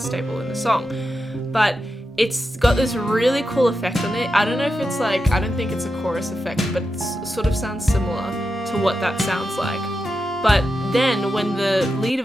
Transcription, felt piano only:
0.03 0.89 C3 medium
0.46 1.31 G#3 soft
0.90 1.32 C3 soft
1.34 2.19 C3 soft
1.77 2.61 G3 soft
2.21 2.63 C3 soft
2.63 3.50 A#2 medium
3.07 3.93 F3 soft
3.51 4.37 A#2 medium
3.95 4.81 F3 soft
4.39 5.23 A#2 soft
4.82 5.24 F3 soft
5.26 7.83 F2 medium
5.70 6.55 F3 soft
6.14 6.99 G#3 medium
6.57 7.43 F3 soft
7.01 7.85 G#3 soft
7.01 7.41 G#5 medium
7.44 7.86 F3 soft
7.44 7.84 D#5 medium
7.89 8.75 G2 medium
8.33 9.18 G3 medium
8.76 9.61 G2 medium
9.20 10.04 G3 medium
9.63 10.47 G2 medium
10.06 10.48 G3 soft
10.50 11.76 C3 medium
10.93 11.78 C4 medium
11.37 11.79 F4 medium
11.81 12.10 C3 medium

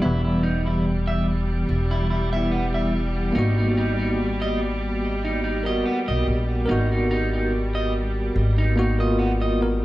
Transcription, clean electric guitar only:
0.02 0.22 E4 loud
0.25 0.43 E4 medium
0.43 0.65 D#4 medium
0.66 0.84 E4 medium
1.07 1.26 E5 loud
1.91 2.09 E4 medium
2.10 2.31 E4 medium
2.33 2.50 E5 loud
2.51 2.65 B3 loud
2.74 2.93 E5 loud
3.35 3.56 D#4 loud
3.58 3.76 D#4 medium
3.77 3.98 D#4 loud
4.00 4.18 D#4 medium
4.42 4.60 D#5 loud
5.25 5.42 D#4 medium
5.44 5.64 D#4 medium
5.66 5.83 D#5 medium
5.85 5.98 B3 loud
6.08 6.26 D#5 loud
6.69 6.89 D#4 loud
6.92 7.10 D#4 medium
7.11 7.32 D#4 loud
7.33 7.51 D#4 medium
7.75 7.93 D#5 loud
8.58 8.76 D#4 medium
8.77 8.97 D#4 medium
9.00 9.17 D#5 loud
9.19 9.32 B3 loud
9.41 9.59 D#5 loud

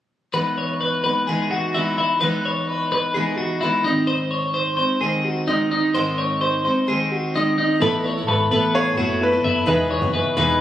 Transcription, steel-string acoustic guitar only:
0.33 1.04 E3 medium
0.33 1.07 G#3 medium
0.33 1.05 B3 medium
0.33 1.04 D#4 medium
1.05 1.27 G#3 soft
1.05 1.28 B3 soft
1.05 1.28 D#4 soft
1.28 1.73 E3 medium
1.28 1.75 G#3 medium
1.28 1.75 B3 medium
1.28 1.77 D#4 medium
1.74 2.19 E3 soft
1.74 2.21 G#3 medium
1.74 2.21 B3 medium
1.74 2.23 D#4 medium
2.20 3.13 E3 medium
2.20 3.15 G#3 medium
2.20 3.15 B3 medium
2.20 3.16 D#4 medium
3.15 3.61 E3 medium
3.15 3.62 G#3 medium
3.15 3.62 B3 medium
3.15 3.64 D#4 medium
3.62 3.85 E3 soft
3.62 3.86 G#3 medium
3.62 3.86 B3 medium
3.62 3.84 D#4 medium
3.85 4.80 G#2 soft
3.85 4.80 D#3 soft
3.85 4.79 G#3 medium
3.85 4.78 C4 medium
3.85 4.78 D#4 medium
4.79 5.00 G#3 soft
4.79 5.01 C4 soft
4.79 5.02 D#4 soft
5.01 5.46 D#3 medium
5.01 5.47 G#3 medium
5.01 5.48 C4 medium
5.01 5.49 D#4 medium
5.47 5.94 D#3 medium
5.47 5.94 G#3 medium
5.47 5.94 C4 medium
5.47 5.95 D#4 medium
5.94 6.65 G#2 medium
5.94 6.65 D#3 medium
5.94 6.65 G#3 medium
5.94 6.65 C4 medium
5.94 6.64 D#4 medium
6.65 6.87 G#3 soft
6.65 6.87 C4 soft
6.65 6.88 D#4 soft
6.87 7.34 D#3 medium
6.87 7.35 G#3 medium
6.87 7.35 C4 medium
6.87 7.36 D#4 medium
7.35 7.81 D#3 medium
7.35 7.81 G#3 medium
7.35 7.82 C4 medium
7.35 7.82 D#4 medium
7.81 8.16 A3 medium
7.81 8.17 B3 medium
7.81 8.17 E4 loud
7.81 8.16 A4 medium
8.17 8.51 B3 soft
8.17 8.52 E4 soft
8.17 8.52 A4 soft
8.52 8.96 A3 medium
8.52 8.98 B3 medium
8.52 8.99 E4 medium
8.52 8.99 A4 medium
8.97 9.32 A3 medium
8.97 9.33 B3 medium
8.97 9.32 E4 medium
8.97 9.30 A4 medium
9.31 9.65 B3 soft
9.31 9.66 E4 soft
9.31 9.67 A4 medium
9.66 10.01 E3 medium
9.66 10.02 B3 medium
9.66 10.02 D#4 medium
9.66 10.00 G#4 loud
10.01 10.36 B3 soft
10.01 10.36 D#4 soft
10.01 10.37 G#4 medium
10.37 10.61 E3 loud
10.37 10.61 B3 medium
10.37 10.61 D#4 loud
10.37 10.61 G#4 medium

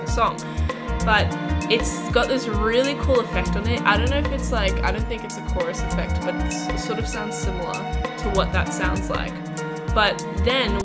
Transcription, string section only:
0.00 4.94 D#3 medium
0.00 9.84 G#3 medium
0.09 4.94 F3 medium
0.09 4.94 A#3 medium
0.09 4.94 F4 medium
4.98 10.82 D#3 medium
4.98 9.84 F#5 medium
9.89 10.82 F3 medium
9.89 10.82 G#3 medium
9.89 10.82 A#3 medium
9.89 10.82 F4 medium

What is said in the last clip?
the song. But it's got this really cool effect on it. I don't know if it's like, I don't think it's a chorus effect, but it sort of sounds similar to what that sounds like. But then